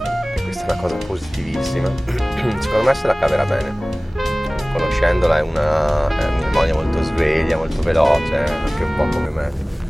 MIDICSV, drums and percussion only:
0, 0, Header, 1, 2, 480
1, 0, Start_track
1, 0, Tempo, 324500
1, 47, Time_signature, 3, 2, 24, 8
1, 13691, End_track
2, 0, Start_track
2, 0, Title_t, "Drums"
2, 80, Note_on_c, 9, 51, 80
2, 228, Note_off_c, 9, 51, 0
2, 554, Note_on_c, 9, 44, 59
2, 554, Note_on_c, 9, 51, 76
2, 702, Note_off_c, 9, 44, 0
2, 702, Note_off_c, 9, 51, 0
2, 1025, Note_on_c, 9, 44, 63
2, 1025, Note_on_c, 9, 51, 90
2, 1173, Note_off_c, 9, 44, 0
2, 1173, Note_off_c, 9, 51, 0
2, 1321, Note_on_c, 9, 51, 53
2, 1469, Note_off_c, 9, 51, 0
2, 1497, Note_on_c, 9, 51, 73
2, 1645, Note_off_c, 9, 51, 0
2, 1799, Note_on_c, 9, 38, 44
2, 1947, Note_off_c, 9, 38, 0
2, 1978, Note_on_c, 9, 44, 56
2, 1978, Note_on_c, 9, 51, 78
2, 2126, Note_off_c, 9, 44, 0
2, 2126, Note_off_c, 9, 51, 0
2, 2276, Note_on_c, 9, 51, 44
2, 2424, Note_off_c, 9, 51, 0
2, 2451, Note_on_c, 9, 44, 65
2, 2451, Note_on_c, 9, 51, 87
2, 2599, Note_off_c, 9, 44, 0
2, 2599, Note_off_c, 9, 51, 0
2, 2752, Note_on_c, 9, 51, 53
2, 2900, Note_off_c, 9, 51, 0
2, 2929, Note_on_c, 9, 51, 55
2, 3077, Note_off_c, 9, 51, 0
2, 3231, Note_on_c, 9, 36, 81
2, 3231, Note_on_c, 9, 51, 76
2, 3379, Note_off_c, 9, 36, 0
2, 3379, Note_off_c, 9, 51, 0
2, 3419, Note_on_c, 9, 44, 50
2, 3567, Note_off_c, 9, 44, 0
2, 3717, Note_on_c, 9, 51, 40
2, 3865, Note_off_c, 9, 51, 0
2, 3891, Note_on_c, 9, 44, 53
2, 3891, Note_on_c, 9, 51, 71
2, 4039, Note_off_c, 9, 44, 0
2, 4039, Note_off_c, 9, 51, 0
2, 4192, Note_on_c, 9, 38, 41
2, 4195, Note_on_c, 9, 51, 47
2, 4340, Note_off_c, 9, 38, 0
2, 4343, Note_off_c, 9, 51, 0
2, 4368, Note_on_c, 9, 51, 54
2, 4516, Note_off_c, 9, 51, 0
2, 4852, Note_on_c, 9, 44, 58
2, 4852, Note_on_c, 9, 51, 63
2, 5000, Note_off_c, 9, 44, 0
2, 5000, Note_off_c, 9, 51, 0
2, 5151, Note_on_c, 9, 51, 39
2, 5299, Note_off_c, 9, 51, 0
2, 5333, Note_on_c, 9, 51, 63
2, 5481, Note_off_c, 9, 51, 0
2, 5808, Note_on_c, 9, 51, 54
2, 5956, Note_off_c, 9, 51, 0
2, 6107, Note_on_c, 9, 36, 47
2, 6254, Note_off_c, 9, 36, 0
2, 6294, Note_on_c, 9, 44, 58
2, 6294, Note_on_c, 9, 51, 66
2, 6442, Note_off_c, 9, 44, 0
2, 6442, Note_off_c, 9, 51, 0
2, 6600, Note_on_c, 9, 51, 39
2, 6748, Note_off_c, 9, 51, 0
2, 6784, Note_on_c, 9, 44, 58
2, 6784, Note_on_c, 9, 51, 68
2, 6932, Note_off_c, 9, 44, 0
2, 6932, Note_off_c, 9, 51, 0
2, 7082, Note_on_c, 9, 51, 43
2, 7230, Note_off_c, 9, 51, 0
2, 7266, Note_on_c, 9, 51, 59
2, 7413, Note_off_c, 9, 51, 0
2, 7746, Note_on_c, 9, 44, 43
2, 7746, Note_on_c, 9, 51, 62
2, 7894, Note_off_c, 9, 44, 0
2, 7894, Note_off_c, 9, 51, 0
2, 8223, Note_on_c, 9, 51, 63
2, 8371, Note_off_c, 9, 51, 0
2, 8704, Note_on_c, 9, 51, 62
2, 8852, Note_off_c, 9, 51, 0
2, 9188, Note_on_c, 9, 44, 56
2, 9188, Note_on_c, 9, 51, 65
2, 9336, Note_off_c, 9, 44, 0
2, 9336, Note_off_c, 9, 51, 0
2, 9480, Note_on_c, 9, 36, 47
2, 9493, Note_on_c, 9, 51, 40
2, 9628, Note_off_c, 9, 36, 0
2, 9641, Note_off_c, 9, 51, 0
2, 9665, Note_on_c, 9, 38, 35
2, 9668, Note_on_c, 9, 44, 55
2, 9668, Note_on_c, 9, 51, 75
2, 9813, Note_off_c, 9, 38, 0
2, 9816, Note_off_c, 9, 44, 0
2, 9816, Note_off_c, 9, 51, 0
2, 9959, Note_on_c, 9, 36, 86
2, 9963, Note_on_c, 9, 51, 69
2, 10107, Note_off_c, 9, 36, 0
2, 10111, Note_off_c, 9, 51, 0
2, 10620, Note_on_c, 9, 44, 53
2, 10620, Note_on_c, 9, 51, 60
2, 10768, Note_off_c, 9, 44, 0
2, 10768, Note_off_c, 9, 51, 0
2, 11093, Note_on_c, 9, 51, 63
2, 11241, Note_off_c, 9, 51, 0
2, 11389, Note_on_c, 9, 38, 50
2, 11537, Note_off_c, 9, 38, 0
2, 11575, Note_on_c, 9, 51, 62
2, 11723, Note_off_c, 9, 51, 0
2, 11728, Note_on_c, 9, 38, 27
2, 11876, Note_off_c, 9, 38, 0
2, 11888, Note_on_c, 9, 38, 46
2, 12036, Note_off_c, 9, 38, 0
2, 12048, Note_on_c, 9, 44, 49
2, 12048, Note_on_c, 9, 51, 62
2, 12196, Note_off_c, 9, 44, 0
2, 12196, Note_off_c, 9, 51, 0
2, 12530, Note_on_c, 9, 44, 60
2, 12530, Note_on_c, 9, 51, 73
2, 12678, Note_off_c, 9, 44, 0
2, 12678, Note_off_c, 9, 51, 0
2, 12820, Note_on_c, 9, 38, 77
2, 12823, Note_on_c, 9, 51, 66
2, 12968, Note_off_c, 9, 38, 0
2, 12971, Note_off_c, 9, 51, 0
2, 13306, Note_on_c, 9, 36, 58
2, 13454, Note_off_c, 9, 36, 0
2, 13494, Note_on_c, 9, 44, 58
2, 13494, Note_on_c, 9, 51, 65
2, 13642, Note_off_c, 9, 44, 0
2, 13642, Note_off_c, 9, 51, 0
2, 13691, End_track
0, 0, End_of_file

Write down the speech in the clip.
che questa è una cosa positivissima. Secondo me se la caverà bene. Conoscendola è una un'ermonia molto sveglia, molto veloce, anche un po' come me.